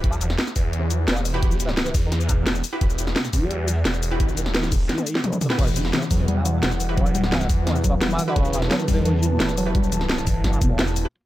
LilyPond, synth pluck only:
\new Staff \with { instrumentName = "Synth pluck" } { \clef bass \time 4/4 \key e \minor \tempo 4 = 173 r1 | r1 | r1 | r1 |
e8 r8 e8 fis8 g8 e8 r8 e8 | fis8 g8 e8 r8 e8 fis8 g8 e8 | r8 e8 fis8 g8 e8 r8 e8 fis8 | g8 e8 r8 e8 fis8 b8 b8 r8 | }